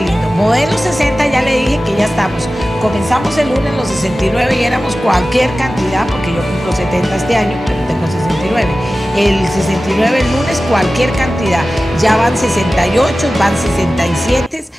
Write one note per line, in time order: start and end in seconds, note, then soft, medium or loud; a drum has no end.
0.00 1.02 A3 medium
0.00 2.32 A3 medium
0.00 3.24 A3 medium
0.00 1.64 E4 medium
0.00 10.15 A4 medium
0.00 5.11 E5 medium
0.06 0.30 A1 medium
0.06 1.66 A2 medium
0.06 0.38 E3 medium
0.06 0.73 A4 medium
0.06 5.10 A5 medium
0.06 10.16 B5 medium
0.06 kick loud
0.06 open hi-hat medium
0.39 0.62 A1 medium
0.39 1.65 E3 medium
0.39 0.70 E3 medium
0.70 0.93 A1 medium
0.70 2.30 E3 medium
0.70 1.35 C5 medium
0.70 snare loud
0.70 open hi-hat soft
1.01 1.26 A1 medium
1.01 1.96 E3 medium
1.01 2.61 C4 medium
1.01 kick medium
1.32 1.56 A1 medium
1.32 1.96 B3 medium
1.32 1.98 B4 medium
1.32 open hi-hat medium
1.65 1.89 A1 medium
1.65 1.95 E3 medium
1.65 2.27 E4 medium
1.65 kick medium
1.84 snare soft
1.96 2.20 A1 medium
1.96 2.59 E3 medium
1.96 2.91 E3 medium
1.96 3.58 B3 medium
1.96 2.43 B4 medium
1.96 snare loud
1.96 open hi-hat medium
2.28 2.51 A1 medium
2.28 4.82 B3 medium
2.28 3.87 E4 medium
2.60 2.84 A1 medium
2.60 4.19 A2 medium
2.60 2.92 E3 medium
2.60 3.26 B4 medium
2.60 kick medium
2.60 open hi-hat medium
2.90 3.14 E2 medium
2.90 3.22 E3 medium
2.90 4.18 E3 medium
3.21 3.45 A1 medium
3.21 4.82 E3 medium
3.21 snare loud
3.21 open hi-hat medium
3.27 3.90 D5 loud
3.55 3.79 A1 medium
3.55 4.49 E3 medium
3.55 5.14 C4 medium
3.55 kick medium
3.84 4.09 A1 medium
3.84 4.51 B3 medium
3.84 open hi-hat medium
3.90 4.51 C5 medium
4.19 4.43 A1 medium
4.19 4.50 E3 medium
4.19 4.81 E4 medium
4.19 kick medium
4.48 4.95 A1 medium
4.48 5.14 E3 medium
4.48 6.13 B3 medium
4.48 snare loud
4.48 open hi-hat medium
4.52 4.83 C5 loud
4.82 5.75 B3 medium
4.82 5.14 E4 medium
4.82 5.14 B4 medium
5.14 5.37 B1 loud
5.14 6.73 B2 medium
5.14 5.44 A3 medium
5.14 5.60 B4 medium
5.14 10.16 F#5 medium
5.14 10.16 A5 medium
5.14 kick loud
5.14 open hi-hat medium
5.45 5.68 B1 medium
5.45 5.77 F#3 medium
5.45 6.70 A3 medium
5.60 5.74 A4 medium
5.75 6.00 B1 medium
5.75 7.36 F#3 medium
5.75 6.72 D4 medium
5.75 6.39 D4 medium
5.75 snare loud
5.75 open hi-hat medium
6.08 6.32 B1 medium
6.08 7.02 F#3 medium
6.08 7.68 A3 medium
6.08 7.67 F#4 medium
6.08 6.41 D5 medium
6.08 kick medium
6.37 6.62 B1 medium
6.37 7.98 A3 medium
6.37 7.35 D4 medium
6.37 open hi-hat medium
6.41 7.02 D4 medium
6.41 7.07 D5 medium
6.71 6.95 B1 medium
6.71 7.03 A3 medium
6.71 7.33 D4 medium
6.71 7.33 F#4 medium
6.71 kick medium
7.01 7.25 B1 medium
7.01 7.98 F#3 medium
7.01 7.66 A3 medium
7.01 8.62 D4 medium
7.01 7.48 F#5 loud
7.01 snare loud
7.01 open hi-hat soft
7.32 7.56 B1 medium
7.32 8.28 D4 medium
7.32 8.93 F#4 medium
7.36 8.30 D4 medium
7.66 7.90 B1 loud
7.66 9.25 B2 medium
7.66 7.98 A3 medium
7.66 8.32 A4 medium
7.66 kick loud
7.66 open hi-hat soft
7.96 8.20 F#2 medium
7.96 8.29 F#3 medium
7.96 9.23 A3 medium
8.27 8.52 B1 medium
8.27 9.88 F#3 medium
8.27 9.24 D4 medium
8.27 8.93 D4 medium
8.27 8.62 C#5 medium
8.27 snare loud
8.27 open hi-hat medium
8.62 8.85 B1 medium
8.62 9.57 F#3 medium
8.62 10.20 A3 medium
8.62 10.20 F#4 medium
8.62 8.95 B4 medium
8.62 kick medium
8.92 9.16 B1 medium
8.92 10.20 A3 medium
8.92 9.56 D4 medium
8.92 9.88 D4 medium
8.92 9.84 A4 medium
8.92 open hi-hat medium
9.24 9.49 B1 medium
9.24 9.56 A3 medium
9.24 9.88 D4 medium
9.24 9.87 F#4 medium
9.24 kick medium
9.56 10.02 D#2 medium
9.56 10.20 F#3 medium
9.56 10.20 A3 medium
9.56 10.20 D4 medium
9.56 snare medium
9.73 snare medium
9.89 10.20 D4 medium
9.89 10.20 F#4 medium
9.89 10.21 B4 medium
9.89 snare medium
10.06 snare medium
10.20 10.47 E1 medium
10.20 10.82 E2 medium
10.20 10.81 B2 medium
10.20 11.46 E3 medium
10.20 10.51 E3 loud
10.20 10.52 G#3 medium
10.20 10.52 D4 medium
10.20 10.53 E4 loud
10.20 14.46 B4 medium
10.20 10.84 D5 medium
10.20 14.46 E5 medium
10.20 14.46 G#5 medium
10.20 kick loud
10.20 crash loud
10.20 tambourine soft
10.51 10.79 E1 medium
10.51 10.69 E3 medium
10.51 10.68 G#3 medium
10.51 11.76 B3 medium
10.51 10.68 D4 medium
10.51 10.68 E4 medium
10.51 ride medium
10.51 tambourine medium
10.68 10.83 E3 medium
10.68 10.82 G#3 medium
10.68 10.83 D4 medium
10.68 10.84 E4 medium
10.68 tambourine soft
10.82 11.10 B1 medium
10.82 11.64 E2 medium
10.82 11.45 B2 medium
10.82 11.14 E3 medium
10.82 11.14 G#3 loud
10.82 11.15 D4 medium
10.82 11.16 E4 loud
10.82 12.39 G#4 medium
10.82 11.46 C#5 medium
10.82 snare loud
10.82 ride loud
10.82 tambourine medium
10.98 tambourine soft
11.13 11.42 E1 medium
11.13 11.29 E3 medium
11.13 11.29 G#3 medium
11.13 12.06 D4 medium
11.13 11.28 D4 medium
11.13 11.28 E4 medium
11.13 kick medium
11.13 ride medium
11.13 tambourine medium
11.29 muted overdriven electric guitar stroke medium
11.45 11.72 E1 loud
11.45 12.70 E3 medium
11.45 12.42 B4 medium
11.45 ride loud
11.60 11.75 E3 medium
11.60 11.77 G#3 medium
11.60 11.76 D4 medium
11.60 11.77 E4 medium
11.76 12.04 E1 medium
11.76 12.05 E2 medium
11.76 12.07 B2 medium
11.76 11.92 E3 medium
11.76 11.93 G#3 medium
11.76 13.01 B3 medium
11.76 11.92 D4 medium
11.76 11.92 E4 medium
11.76 kick medium
11.76 ride medium
11.76 tambourine medium
11.93 muted overdriven electric guitar stroke soft
11.93 snare soft
11.93 tambourine soft
12.07 12.35 E1 loud
12.07 12.72 E2 medium
12.07 12.72 B2 loud
12.07 12.56 E3 medium
12.07 12.56 G#3 loud
12.07 13.63 D4 medium
12.07 12.54 D4 loud
12.07 12.54 E4 medium
12.07 snare loud
12.07 ride loud
12.07 tambourine medium
12.25 12.39 E3 medium
12.25 12.40 G#3 medium
12.25 12.41 D4 medium
12.25 12.41 E4 medium
12.39 12.67 E1 medium
12.39 12.72 E3 medium
12.39 12.72 G#3 medium
12.39 12.72 D4 medium
12.39 12.72 E4 loud
12.39 13.33 G#4 medium
12.39 ride medium
12.44 12.73 B4 medium
12.55 12.72 E3 medium
12.55 12.73 G#3 medium
12.55 12.73 D4 medium
12.55 12.73 E4 medium
12.55 tambourine medium
12.71 12.98 E1 loud
12.71 13.33 E2 medium
12.71 13.33 B2 medium
12.71 13.95 E3 medium
12.71 13.01 E3 loud
12.71 13.03 G#3 medium
12.71 13.02 D4 loud
12.71 13.03 E4 loud
12.71 13.35 D5 medium
12.71 kick loud
12.71 ride loud
12.71 tambourine soft
12.89 tambourine soft
13.01 13.29 E1 medium
13.01 13.20 E3 medium
13.01 13.19 G#3 medium
13.01 14.28 B3 medium
13.01 13.18 D4 medium
13.01 13.18 E4 medium
13.01 ride medium
13.01 tambourine medium
13.19 13.34 E3 medium
13.19 13.35 G#3 medium
13.19 13.34 D4 medium
13.19 13.34 E4 medium
13.19 tambourine soft
13.33 13.61 E1 medium
13.33 13.97 E2 medium
13.33 13.97 B2 medium
13.33 13.65 E3 medium
13.33 13.66 G#3 medium
13.33 13.66 D4 medium
13.33 13.66 E4 loud
13.33 14.46 G#4 medium
13.33 13.98 C#5 medium
13.33 snare loud
13.33 ride loud
13.33 tambourine medium
13.65 13.93 E1 medium
13.65 13.82 E3 medium
13.65 13.81 G#3 medium
13.65 14.46 D4 medium
13.65 13.81 D4 medium
13.65 13.81 E4 medium
13.65 kick medium
13.65 ride medium
13.65 tambourine medium
13.82 muted overdriven electric guitar stroke medium
13.96 14.23 E2 loud
13.96 14.46 E3 medium
13.96 14.46 B4 medium
13.96 ride loud
14.13 14.28 E3 medium
14.13 14.28 G#3 medium
14.13 14.29 D4 medium
14.13 14.29 E4 medium
14.28 14.46 E1 medium
14.28 14.46 E2 medium
14.28 14.46 B2 medium
14.28 14.44 E3 medium
14.28 14.44 G#3 medium
14.28 14.46 B3 medium
14.28 14.44 D4 medium
14.28 14.44 E4 medium
14.28 kick loud
14.28 ride medium
14.28 tambourine medium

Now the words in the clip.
lindo. Modelo 60 ya le dije que ya estamos. Comenzamos el lunes los 69 y éramos cualquier cantidad, porque yo cumplo 70 este año, pero tengo 69. El 69 el lunes cualquier cantidad. Ya van 68, van 67